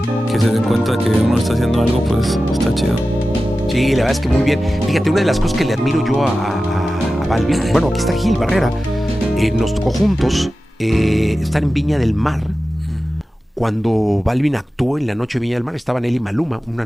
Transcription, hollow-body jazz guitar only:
X:1
M:4/4
L:1/8
Q:"Swing" 1/4=163
K:Bbdor
V:1 name="Hollow-body jazz guitar"
z3 [A,C=D] z2 [A,CD] z | z4 [E,G,DF]3 z | z6 z [F,CEA] | z4 [E,A,C] z3 |
z6 [F,A,E]2 | [F,B,=D] z2 [F,B,D] z4 | z2 [F,A,E] z4 [E,G,DF] | [E,G,DF] z2 [E,G,DF]4- [E,G,DF]- |
[E,G,DF]8 |]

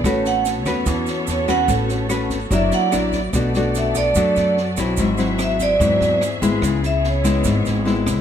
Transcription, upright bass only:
X:1
M:4/4
L:1/8
Q:1/4=146
K:Bdor
V:1 name="Upright bass" clef=bass
A,,,3 E,, E,, z E,,2 | A,,,3 G,,, F,,, z A,,,2 | B,,,4 F,, F,,2 B,,, | G,,,4 E,, E,,2 G,,, |
C,,4 G,,, G,,,2 C,, |]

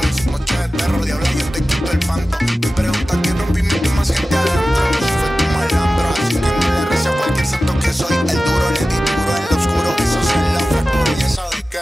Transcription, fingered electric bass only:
X:1
M:4/4
L:1/16
Q:"Swing 16ths" 1/4=127
K:Cm
V:1 name="Fingered electric bass" clef=bass
C,,4 B,,,2 z G,,3 C,,2 z C,,2 z | F,,4 B,,3 A,,2 z F,3 F,,3 | C,,4 F,,3 C,,3 B,,,2 z E,,3 | F,,4 B,,3 F,,3 E,,2 z C,,3 |
C,,4 F,,3 C,,3 B,,,2 z G,,3 | F,,4 B,,3 F,,3 E,,2 D,,2 C,,2 |]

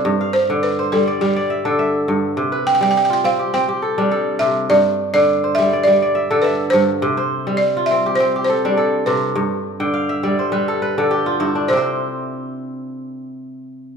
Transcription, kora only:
X:1
M:4/4
L:1/16
Q:1/4=103
K:Gmix
V:1 name="Kora"
z f3 z c2 d2 d e A e3 z | z B3 z F2 G2 G A D A3 z | z4 z c2 d2 d e A e3 z | z c3 z F2 G2 G A D A3 z |
z3 g f e d c B A B A G F E D- | D z12 z3 |]
V:2 name="Kora" clef=bass
G,,2 z D,2 z G,2 G,2 z D,2 z G,,2 | C,2 z G,2 z C2 C2 z G,2 z C,2 | G,,2 z D,2 z G,2 G,2 z D,2 z G,,2 | C,2 z G,2 z C2 C2 z G,2 z C,2 |
G,,2 z D,2 z G,2 G,2 z D,2 z G,,2 | [C,Cc]16 |]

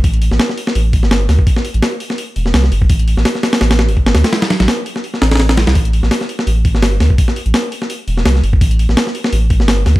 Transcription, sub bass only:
X:1
M:4/4
L:1/16
Q:"Swing 16ths" 1/4=168
K:Am
V:1 name="Sub bass" clef=bass
A,,,3 A,,, z4 A,,,3 G,,,3 D,, z | z3 A,,, z6 E,,,2 C,,2 G,,,2 | A,,,3 A,,, z4 A,,,3 G,,,3 D,, z | z3 A,,, z6 A,,,4- A,,, C,, |
A,,,3 A,,, z4 A,,,3 G,,,3 D,, z | z3 A,,, z6 E,,,2 C,,2 G,,,2 | A,,,3 A,,, z4 A,,,3 G,,,3 D,, z |]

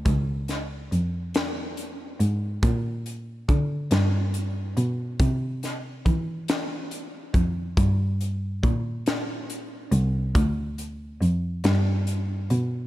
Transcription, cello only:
X:1
M:6/8
L:1/8
Q:3/8=47
K:Gdor
V:1 name="Cello" clef=bass
_D,,2 F,,3 _A,, | B,,2 D, G,,2 =B,, | C,2 E,3 F,, | G,,2 B,,3 C,, |
D,,2 F,, G,,2 =B,, |]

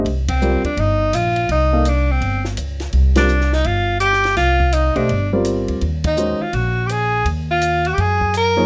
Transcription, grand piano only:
X:1
M:4/4
L:1/8
Q:"Swing" 1/4=166
K:Eblyd
V:1 name="Grand piano"
z2 [G,CFBd] z4 z | z [B,EAdf] z6 | z [G,CFBd] z6 | z3 [A,DGce] z [G,CFBd]3 |
z2 [E,_A,_D_Gc] z4 z | z6 z [F,B,E_A_d] |]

